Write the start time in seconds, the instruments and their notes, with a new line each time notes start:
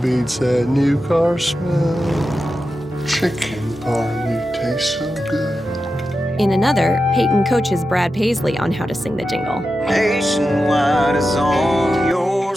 0.11 harp D2
0.35 harp A2
0.58 harp A3
0.81 harp E4
1.03 harp F#4
1.24 harp B4
1.47 harp D2
1.69 harp D3
1.93 harp G3
2.16 harp E4
2.42 harp F#4
2.68 harp A4
2.91 harp D2
3.15 harp A2
3.39 harp A3
3.61 harp D4
3.82 harp F#4, flute F#5
4.07 harp B4
4.25 flute E5
4.30 harp A4
4.51 harp B4
4.71 harp D4, flute D5
4.96 harp A3
5.16 harp A2, flute C#5
5.42 harp A3
5.63 harp F2, flute C5
5.92 harp C3
6.13 flute D5
6.17 harp A3
6.38 flute G5
6.42 harp C4
6.65 harp F4
6.88 harp A4
7.09 harp F4
7.31 harp A4
7.52 harp C4
7.73 harp A3
7.94 harp C3
8.15 harp A3
8.36 harp D2
8.57 harp A2
8.79 harp B3
9.00 harp D4
9.21 harp E4, flute F#5
9.43 harp A4
9.63 harp B4, flute E5
9.86 harp A4
10.06 harp D4, flute D5
10.28 harp B3
10.48 harp A2, flute C#5
10.70 harp B3
10.93 harp B1, flute B4
11.16 harp F#2
11.39 harp B3, flute C#5
11.61 harp D4, flute F#5
11.83 harp F#4
12.03 harp C#5